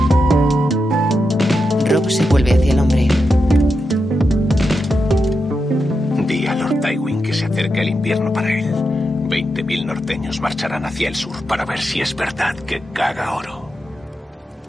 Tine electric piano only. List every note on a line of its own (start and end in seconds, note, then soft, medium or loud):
0.00 0.11 D3 loud
0.00 0.31 F3 medium
0.00 0.51 A3 medium
0.00 0.10 C4 medium
0.10 0.70 C4 medium
0.71 1.71 A2 loud
0.91 1.91 E3 medium
1.10 2.10 G3 medium
1.31 1.69 A3 medium
1.70 2.30 A3 medium
2.30 3.31 D3 medium
2.51 3.51 F3 medium
2.70 3.70 A3 medium
2.90 3.29 C4 medium
3.31 3.91 C4 medium
3.91 4.91 G2 medium
4.11 5.11 D3 medium
4.31 5.31 G3 medium
4.51 4.89 A3 medium
4.91 5.51 A3 medium
5.51 6.51 D3 medium
5.71 6.71 F3 medium
5.91 6.91 A3 medium
6.11 6.49 C4 medium
6.50 7.10 C4 medium
7.11 8.11 A2 loud
7.31 8.31 E3 medium
7.50 8.50 G3 medium
7.71 8.09 A3 medium
8.10 8.70 A3 medium
8.65 12.79 D3 medium
8.69 12.83 F3 medium
8.69 12.87 A3 medium
8.77 12.91 C4 medium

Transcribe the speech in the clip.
Rob se vuelve hacia el hombre. Di a Lord Tywin que se acerca el invierno para él. Veinte mil norteños marcharán hacia el sur para ver si es verdad que caga oro.